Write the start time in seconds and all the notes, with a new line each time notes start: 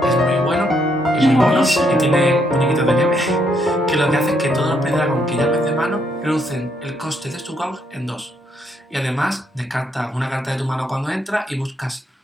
0.02 F3 C#5
0.19 D#5
0.53 F5
0.70 D#3 F#5
1.05 F5
1.40 F#3 D#5
1.76 F3 C#5
1.94 D#3
2.13 F3 C5
2.51 C#3 A#4
2.69 D#3
2.88 F3 C5
3.27 F#3 A#4
3.47 G#4
3.66 F3 A4
3.87 A#4
4.08 D#3 C5
4.29 C#5
4.50 C3 D#5
4.71 C#3
4.93 D#3 C5
5.16 F3
5.38 A#3 F4 A#4 D5